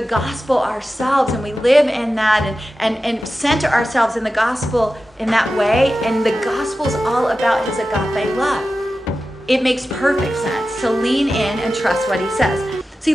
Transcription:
0.16 darbuka dum, frame drum
0.30 darbuka ka
0.45 darbuka ka
0.86 darbuka ka
1.00 darbuka tek, frame drum
1.14 darbuka ka
1.28 darbuka dum, frame drum
1.57 darbuka tek, frame drum
1.72 darbuka ka
2.13 darbuka ka
2.39 frame drum, darbuka dum
2.54 darbuka ka
2.69 darbuka ka
3.10 darbuka ka
3.23 darbuka tek, frame drum
3.37 darbuka ka
3.50 frame drum, darbuka dum
3.79 darbuka tek, frame drum
3.92 darbuka ka
4.35 darbuka ka
4.62 darbuka dum, frame drum
4.76 darbuka ka
4.90 darbuka ka
5.18 darbuka ka
5.46 F#4, darbuka tek, frame drum
5.73 A#4, darbuka dum, frame drum
6.01 A4, darbuka tek, frame drum
6.28 G4
6.58 darbuka ka
6.83 A4, frame drum, darbuka dum
7.11 A#4
7.38 C5, darbuka ka
7.66 A4, darbuka tek, frame drum
7.94 G4, frame drum, darbuka dum
8.04 G4
8.13 G4
8.21 F#4 G4, frame drum
8.26 G4, darbuka tek
8.34 G4
8.40 G4, darbuka ka
8.53 G4
8.81 darbuka ka
9.07 frame drum, darbuka dum
9.23 darbuka ka
9.37 darbuka ka
9.65 darbuka ka
9.91 F#4, darbuka tek, frame drum
9.97 F#4
10.18 A#4, frame drum, darbuka dum
10.25 A#4
10.46 A4, darbuka tek, frame drum
10.52 A4
10.62 darbuka ka
10.69 A4
10.77 G4
11.04 darbuka ka
11.30 A4, frame drum, darbuka dum
11.34 A4
11.40 A4
11.48 A4
11.57 A4 A#4, darbuka ka
11.65 A4
11.70 A4
11.79 A4
11.87 C5, darbuka ka
12.00 darbuka ka
12.09 A#4
12.14 A4, darbuka tek, frame drum
12.27 darbuka ka
12.42 G4, frame drum, darbuka dum
12.69 F#4, darbuka tek
12.73 F#4

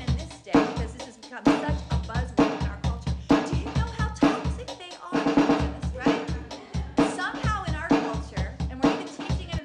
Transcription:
0.07 kick, closed hi-hat
0.19 closed hi-hat
0.30 closed hi-hat
0.53 snare, closed hi-hat
0.65 snare, closed hi-hat
0.76 kick, closed hi-hat
1.00 closed hi-hat
1.23 closed hi-hat
1.45 snare, closed hi-hat
1.68 kick, open hi-hat
1.91 kick, closed hi-hat
2.03 closed hi-hat
2.15 kick, closed hi-hat
2.38 snare, closed hi-hat
2.50 snare
2.61 kick, closed hi-hat
2.84 kick, closed hi-hat
3.07 kick, closed hi-hat
3.29 snare, closed hi-hat
3.52 kick, closed hi-hat
3.66 snare
3.75 kick, closed hi-hat
3.87 closed hi-hat
3.99 kick, closed hi-hat
4.21 snare, closed hi-hat
4.34 snare
4.44 kick, closed hi-hat
4.68 closed hi-hat
4.91 closed hi-hat
5.14 snare
5.26 snare
5.37 snare
5.49 snare
5.59 kick, closed hi-hat
5.82 kick, closed hi-hat
6.05 snare, closed hi-hat
6.28 kick, closed hi-hat
6.51 closed hi-hat
6.74 kick, closed hi-hat
6.97 snare, closed hi-hat
7.21 closed hi-hat
7.34 snare
7.43 kick, closed hi-hat
7.67 kick, closed hi-hat
7.90 snare, closed hi-hat
8.02 snare
8.13 kick, closed hi-hat
8.37 kick, closed hi-hat
8.60 kick, closed hi-hat
8.83 snare, closed hi-hat
9.07 closed hi-hat
9.19 snare
9.29 kick, closed hi-hat
9.52 kick, closed hi-hat

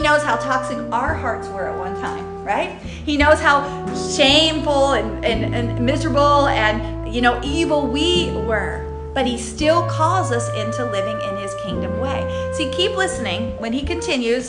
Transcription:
Already playing: G3 D4 F4 A#4 C5 D5
0.01 B2
0.70 A#3
0.74 D4
1.07 F2 F#4 G4
2.84 D#2
3.20 E2
3.24 F#4
3.85 G3
3.89 B3 D4
3.95 F#4
4.28 B1 E4
5.28 G3 B3
5.33 A1 C#4
5.39 E4
7.15 F#4
7.46 D2 A4
8.15 C#3 F#3 B3 E4
9.22 A3 F#4
9.59 A2 C#5
10.33 D5
11.67 F3 A#3
11.72 F2 D#4 C5
11.77 G4
12.77 G#4
13.05 A#4
13.13 G2
13.29 C5
13.48 F2
13.58 D5
13.83 E2
13.88 A#4

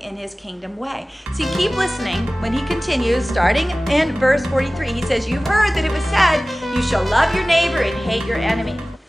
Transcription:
1.26 C2, high conga, high timbale
1.40 E3 E4 C5 E5, high conga, high timbale
1.55 high conga, high timbale
1.70 G1 B3 B4 D5
1.84 high conga, high timbale
1.98 B3 G4 B4 D5, high conga
2.13 F1 G4, high conga, high timbale
2.27 A3 A4 C5, high conga, high timbale
2.42 F3 F4 F5, high conga
2.56 high conga, high timbale
2.71 A3 A4 C5, high conga, high timbale
2.85 C2, high conga
3.00 G3 G4 C5, high conga, high timbale
3.14 G3 G4 C5, high conga, high timbale
3.29 C2, high conga, high timbale, low timbale
3.43 G3 G4 C5, high conga
3.58 high conga, high timbale
3.72 E3 E4 E5, high conga, high timbale
3.87 high conga, high timbale
4.01 G1 B3 B4 D5
4.16 high conga, high timbale
4.30 B3 B4 D5, high conga
4.44 F1, high conga, high timbale
4.59 A3 A4 C5, high conga, high timbale
4.73 F3 F4 F5, high conga
4.88 high conga, high timbale
5.02 A3 A4 C5, high conga, high timbale
5.17 C2, high conga
5.31 G3 G4 C5, high conga, high timbale
5.46 G3 G4 C5, low conga, high timbale
5.60 C2, high timbale
5.75 G3 G4 C5, low conga
5.90 G4, high conga, high timbale
6.04 E3 E4 E5, high conga, high timbale
6.18 E5, high conga, high timbale
6.33 G1 B3 B4 D5
6.47 C5, high conga, high timbale
6.61 B3 B4 D5, high conga
6.76 F1, high conga, high timbale
6.90 A3 A4 C5, high conga, high timbale
7.05 F3 F4 B4 F5, high conga
7.19 A4, high conga, high timbale
7.33 A3 A4 C5, high conga, high timbale
7.48 C2 C5, high conga
7.63 G3 G4 C5, high conga, high timbale
7.77 G3 G4 C5, high conga, high timbale
7.92 C2, high conga, high timbale
8.06 G3 G4 C5, high conga
8.21 high conga, high timbale
8.35 E3 E4 E5, high conga, high timbale
8.49 high conga, high timbale
8.64 G1 B3 B4 D5
8.79 high conga, high timbale
8.93 B3 B4 D5, high conga

